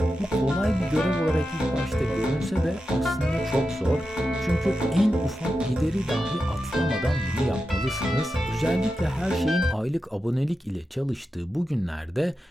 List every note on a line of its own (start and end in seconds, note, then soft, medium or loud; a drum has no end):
0.00 0.13 E2 loud
0.00 0.11 C4 medium
0.00 0.11 E4 medium
0.00 0.11 A4 medium
0.00 bombo low medium
0.00 cowbell medium
0.00 long guiro medium
0.15 high conga soft
0.31 0.58 C2 loud
0.31 0.48 C4 medium
0.31 0.49 E4 medium
0.31 0.49 A4 loud
0.31 bombo rim medium
0.31 cowbell medium
0.31 high conga medium
0.31 low conga medium
0.31 low timbale medium
0.31 short guiro medium
0.47 0.64 F4 medium
0.47 high conga medium
0.47 short guiro medium
0.63 1.15 A1 medium
0.63 0.79 E4 loud
0.63 bombo low medium
0.63 cowbell loud
0.63 long guiro medium
0.79 0.85 C4 medium
0.79 0.86 E4 medium
0.79 0.88 E4 medium
0.79 0.86 A4 medium
0.95 1.07 C4 medium
0.95 1.30 D4 loud
0.95 1.07 E4 medium
0.95 1.07 C5 medium
0.95 bombo rim medium
0.95 cowbell medium
0.95 high conga loud
0.95 short guiro medium
1.12 high conga medium
1.12 short guiro medium
1.28 1.41 E2 loud
1.28 1.39 C4 medium
1.28 1.77 C4 loud
1.28 1.39 E4 medium
1.28 1.40 A4 medium
1.28 bombo low medium
1.28 cowbell medium
1.28 long guiro medium
1.44 high conga soft
1.60 1.86 C2 loud
1.60 1.77 C4 medium
1.60 1.77 E4 medium
1.60 1.77 B4 medium
1.60 bombo rim medium
1.60 cowbell medium
1.60 high conga medium
1.60 low timbale medium
1.60 short guiro medium
1.76 1.85 C4 medium
1.76 short guiro medium
1.92 2.44 A1 loud
1.92 2.53 A3 medium
1.92 bombo low medium
1.92 cowbell loud
1.92 high conga soft
1.92 long guiro medium
2.08 2.14 C4 medium
2.08 2.14 E4 medium
2.08 2.14 C5 medium
2.24 2.36 C4 medium
2.24 2.36 E4 medium
2.24 2.36 A4 medium
2.24 bombo rim medium
2.24 cowbell medium
2.24 high conga loud
2.24 short guiro medium
2.40 high conga medium
2.40 low conga medium
2.40 short guiro medium
2.55 2.69 E2 loud
2.55 2.68 C4 medium
2.55 2.68 E4 medium
2.55 2.68 B4 medium
2.55 bombo low medium
2.55 bombo rim medium
2.55 cowbell medium
2.55 long guiro medium
2.73 high conga soft
2.88 3.15 C2 loud
2.88 3.06 C4 medium
2.88 3.06 E4 medium
2.88 3.06 A4 medium
2.88 bombo rim loud
2.88 cowbell medium
2.88 high conga medium
2.88 low conga medium
2.88 short guiro medium
3.04 3.12 F4 loud
3.04 high conga medium
3.04 short guiro medium
3.20 3.72 A1 medium
3.20 3.81 E4 loud
3.20 bombo low medium
3.20 cowbell loud
3.20 long guiro medium
3.37 3.42 C4 medium
3.37 3.43 E4 medium
3.37 3.43 A4 medium
3.52 3.64 C4 medium
3.52 3.65 E4 medium
3.52 3.65 A4 medium
3.52 bombo rim medium
3.52 cowbell medium
3.52 high conga loud
3.52 short guiro medium
3.69 high conga medium
3.69 short guiro medium
3.84 3.98 E2 loud
3.84 5.43 A3 medium
3.84 3.96 C4 medium
3.84 3.96 E4 medium
3.84 3.96 A4 medium
3.84 bombo low medium
3.84 cowbell medium
3.84 long guiro medium
4.02 high conga soft
4.17 4.43 C2 medium
4.17 4.34 C4 medium
4.17 4.34 E4 medium
4.17 4.34 A4 medium
4.17 bombo rim medium
4.17 cowbell medium
4.17 high conga medium
4.17 low timbale medium
4.17 short guiro medium
4.33 high conga medium
4.33 short guiro medium
4.49 5.00 A1 medium
4.49 bombo low medium
4.49 cowbell medium
4.49 long guiro medium
4.64 4.70 C4 medium
4.64 4.71 E4 medium
4.64 4.71 C5 medium
4.80 4.92 C4 loud
4.80 4.92 E4 medium
4.80 4.92 A4 loud
4.80 bombo rim medium
4.80 cowbell medium
4.80 high conga loud
4.80 high timbale medium
4.80 short guiro medium
4.97 high conga medium
4.97 low conga medium
4.97 high timbale medium
4.97 short guiro medium
5.12 5.26 E2 loud
5.12 5.24 C4 medium
5.12 5.24 E4 medium
5.12 5.24 A4 medium
5.12 bombo low medium
5.12 cowbell medium
5.12 long guiro medium
5.29 high conga soft
5.29 low timbale medium
5.45 5.60 G1 medium
5.45 5.62 C4 medium
5.45 5.62 E4 medium
5.45 5.62 A4 medium
5.45 bombo rim medium
5.45 cowbell medium
5.45 high conga medium
5.45 low conga medium
5.45 low timbale medium
5.45 short guiro medium
5.60 5.76 A1 medium
5.60 high conga medium
5.60 low timbale medium
5.60 short guiro medium
5.76 6.28 A1 loud
5.76 bombo low medium
5.76 cowbell medium
5.76 high conga soft
5.76 long guiro medium
6.08 6.32 C4 medium
6.08 6.32 E4 medium
6.08 6.32 A4 medium
6.08 6.72 D5 medium
6.08 bombo rim medium
6.08 cowbell medium
6.08 high conga medium
6.08 short guiro medium
6.25 high conga medium
6.25 short guiro medium
6.40 6.67 C2 medium
6.40 bombo low medium
6.40 bombo rim medium
6.40 cowbell medium
6.40 long guiro medium
6.58 high conga soft
6.72 6.87 F1 medium
6.72 6.96 C4 medium
6.72 6.96 E4 medium
6.72 6.96 A4 medium
6.72 6.89 C5 medium
6.72 bombo rim medium
6.72 cowbell medium
6.72 high conga medium
6.72 short guiro medium
6.89 7.07 G4 medium
6.89 high conga medium
6.89 short guiro medium
7.05 7.57 E1 loud
7.05 7.37 E4 medium
7.05 bombo low medium
7.05 cowbell medium
7.05 high conga soft
7.05 long guiro medium
7.37 7.60 B3 medium
7.37 7.61 E4 medium
7.37 7.61 G#4 medium
7.37 bombo rim medium
7.37 cowbell medium
7.37 high conga medium
7.37 short guiro medium
7.53 low conga medium
7.53 short guiro medium
7.69 7.96 G#1 medium
7.69 7.86 E5 medium
7.69 bombo low medium
7.69 bombo rim medium
7.69 cowbell medium
7.69 long guiro medium
7.85 8.02 D5 medium
7.85 high conga soft
8.01 8.15 B1 medium
8.01 8.25 B3 medium
8.01 8.25 E4 medium
8.01 8.25 G#4 medium
8.01 8.20 E5 medium
8.01 bombo rim medium
8.01 cowbell medium
8.01 high conga medium
8.01 low conga medium
8.01 short guiro medium
8.17 8.35 D5 medium
8.17 short guiro medium
8.34 8.85 A1 loud
8.34 9.29 A4 medium
8.34 bombo low medium
8.34 cowbell medium
8.34 high conga soft
8.34 long guiro medium
8.65 8.89 C4 medium
8.65 8.89 E4 medium
8.65 8.89 A4 medium
8.65 bombo rim medium
8.65 cowbell medium
8.65 high conga medium
8.65 short guiro medium
8.82 short guiro medium
8.98 9.24 C2 medium
8.98 bombo low medium
8.98 bombo rim medium
8.98 cowbell medium
8.98 long guiro medium
9.14 high conga soft
9.29 9.44 E2 medium
9.29 9.53 C4 medium
9.29 9.53 E4 medium
9.29 9.54 A4 medium
9.29 bombo rim medium
9.29 cowbell medium
9.29 high conga medium
9.29 low timbale medium
9.29 short guiro medium
9.47 9.74 G5 loud
9.47 short guiro medium
9.62 9.74 E1 loud
9.62 bombo low medium
9.62 cowbell medium
9.62 high conga soft
9.62 long guiro medium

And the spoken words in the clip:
Bu kolay bir görev olarak ilk başta görünse de aslında çok zor. Çünkü en ufak gideri dahi atlamadan bunu yapmalısınız. Özellikle her şeyin aylık abonelik ile çalıştığı bu günlerde